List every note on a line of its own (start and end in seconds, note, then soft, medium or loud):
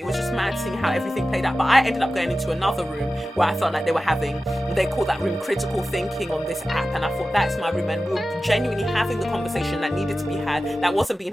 0.00 0.10 G4 medium
0.08 0.78 C2 medium
0.08 4.43 A#3 medium
0.08 4.43 D4 medium
0.08 4.43 D#4 medium
0.08 4.43 G4 medium
0.08 0.37 A#4 medium
0.08 0.37 D5 medium
0.08 0.37 D#5 medium
0.14 0.47 F4 medium
0.46 0.73 A#4 medium
0.46 0.74 D5 soft
0.46 0.74 D#5 medium
0.52 0.84 A#3 medium
0.81 0.98 G2 medium
0.81 1.10 A#4 soft
0.81 1.10 D5 soft
0.81 1.10 D#5 medium
0.86 2.26 C4 medium
1.18 2.24 C2 medium
1.18 1.46 A#4 soft
1.18 1.46 D5 soft
1.18 1.46 F5 medium
1.54 1.82 A#4 medium
1.54 1.82 D5 soft
1.54 1.83 F5 medium
1.90 2.19 A#4 medium
1.90 2.19 D5 medium
1.90 2.19 F5 medium
2.26 2.97 C2 medium
2.26 2.55 A#4 medium
2.26 2.55 D5 medium
2.26 2.55 D#5 medium
2.63 2.92 A#4 medium
2.63 2.92 D5 medium
2.63 2.92 F5 medium
3.00 3.18 C2 medium
3.00 3.28 A#4 medium
3.00 3.28 D5 medium
3.00 3.28 F5 medium
3.36 4.06 G2 medium
3.36 3.64 A#4 medium
3.36 3.64 D5 medium
3.36 3.65 D#5 medium
3.73 4.01 A#4 medium
3.73 4.01 D5 medium
3.73 4.01 F5 medium
4.09 4.44 C2 medium
4.09 4.37 A#4 medium
4.09 4.38 D5 medium
4.09 4.38 F5 medium
4.46 5.16 C2 medium
4.46 8.80 D4 medium
4.46 8.80 D#4 medium
4.46 8.80 G4 medium
4.46 4.74 A#4 medium
4.46 8.80 A#4 medium
4.46 4.74 D5 medium
4.46 4.74 F5 medium
4.83 5.11 A#4 medium
4.83 5.11 D5 medium
4.83 5.11 D#5 medium
5.20 5.37 G2 medium
5.20 5.48 A#4 medium
5.20 5.48 D5 medium
5.20 5.48 D#5 medium
5.56 6.62 C2 medium
5.56 5.83 A#4 medium
5.56 5.84 D5 medium
5.56 5.84 F5 medium
5.94 6.21 A#4 medium
5.94 6.21 D5 medium
5.94 6.21 F5 medium
6.30 6.57 A#4 medium
6.30 6.57 D5 medium
6.30 6.57 D#5 medium
6.65 7.34 C2 medium
6.65 6.93 A#4 medium
6.65 6.93 D5 soft
6.65 6.93 F5 medium
6.70 7.38 C5 medium
7.04 7.30 A#4 medium
7.04 7.30 D5 medium
7.04 7.30 F5 medium
7.37 7.54 C2 medium
7.37 7.66 A#4 medium
7.37 7.67 D5 soft
7.37 7.66 D#5 medium
7.42 8.11 C5 medium
7.72 8.42 G2 medium
7.72 8.02 A#4 medium
7.72 8.02 D5 medium
7.72 8.02 D#5 medium
8.10 8.38 A#4 medium
8.10 8.38 D5 soft
8.10 8.38 D#5 medium
8.17 8.53 A#4 medium
8.45 8.80 A1 medium
8.45 8.75 A#4 medium
8.45 8.75 D5 soft
8.45 8.75 D#5 medium
8.53 8.85 G4 medium
8.81 9.52 G1 medium
8.81 11.05 A#3 medium
8.81 11.05 D4 medium
8.81 11.05 F4 medium
8.81 9.10 A4 medium
8.81 9.10 A#4 medium
8.81 9.11 F5 medium
8.81 11.05 A5 medium
8.88 9.21 F4 medium
9.18 9.46 A4 medium
9.18 9.47 A#4 medium
9.18 9.47 F5 medium
9.25 9.58 A#3 medium
9.54 9.73 D2 medium
9.54 9.82 A4 medium
9.54 9.83 A#4 soft
9.54 9.83 G5 medium
9.61 11.00 D4 medium
9.90 10.97 G1 medium
9.90 10.19 A4 medium
9.90 10.19 A#4 soft
9.90 10.20 F5 medium
10.27 10.55 A4 medium
10.27 10.55 A#4 soft
10.27 10.56 F5 medium
10.64 10.92 A4 medium
10.64 10.92 A#4 medium
10.64 10.92 F5 medium
11.00 11.05 G1 medium
11.00 11.05 A4 medium
11.00 11.05 A#4 medium
11.00 11.05 D5 medium